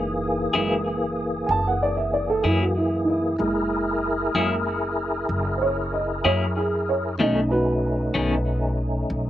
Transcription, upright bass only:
Already playing: F#1
0.53 F#1
1.49 F#1
2.44 F#2
3.39 F#1
4.35 F#1
5.29 F#1
6.25 F#2
7.20 B1
8.15 B1
9.10 B1

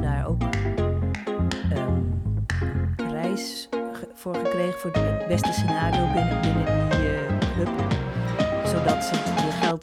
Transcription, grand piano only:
4.45 C#5
4.94 D#5
5.44 G#5
5.68 G#5
5.93 G5
6.10 G5
6.17 F5
6.67 D#5
6.91 C5
8.39 D#5
8.88 F5
9.37 G#5
9.62 G#5

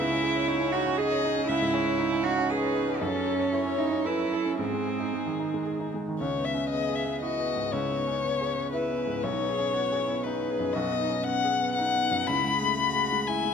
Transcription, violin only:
Already playing: E5
0.48 C#5
0.98 D#5
1.49 E5
1.74 C#5
2.50 B4
3.02 A4
3.53 C#5
4.06 B4
4.33 A4
4.59 G#4
6.19 C#5
6.45 E5
6.70 D#5
6.95 E5
7.22 D#5
7.72 C#5
8.73 B4
9.23 C#5
10.24 B4
10.74 D#5
11.24 F#5
11.75 F#5
12.27 B5
13.27 G#5

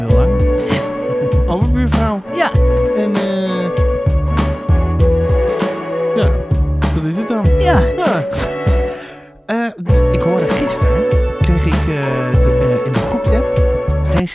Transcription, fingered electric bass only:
0.10 B1
1.50 muted fingered electric bass stroke
1.62 D2
2.55 B1
3.95 muted fingered electric bass stroke
4.07 D2
4.69 E2
6.40 muted fingered electric bass stroke
6.52 D2
7.45 D2
9.90 B1
11.29 muted fingered electric bass stroke
11.41 D2
12.34 B1
13.74 muted fingered electric bass stroke
13.88 D2

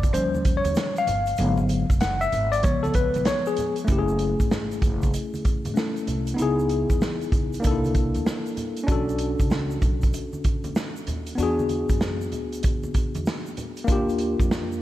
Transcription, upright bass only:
Already playing: F#1
0.13 D#2
0.64 D#2
1.07 G1
1.38 G#1
1.90 F#1
2.33 G#1
2.65 C#2
3.16 B1
3.88 F#1
4.40 G#1
4.83 F#1
5.65 A1
6.07 C2
6.38 C#2
6.90 E2
7.32 C#2
7.65 C2
8.15 D2
8.88 B1
9.40 C#2
9.83 B1
10.65 D2
11.07 D#2
11.38 E2
11.90 F#2
12.33 D2
13.15 E2
13.88 D#2
14.40 F2

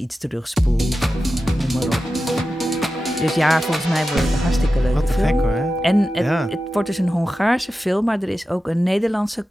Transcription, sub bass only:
0.69 E1
0.80 E1
0.92 E1
1.14 E1
1.25 E1
1.37 E1
1.59 E1
1.70 E1
1.82 E1
2.05 E1
2.15 E1
2.27 E1
2.50 E1
2.60 E1
2.72 E1
2.95 E1
3.05 E1
3.17 E1
3.40 E1
3.51 E1
3.62 E1
3.85 E1
3.96 E1
4.08 E1
4.18 E1

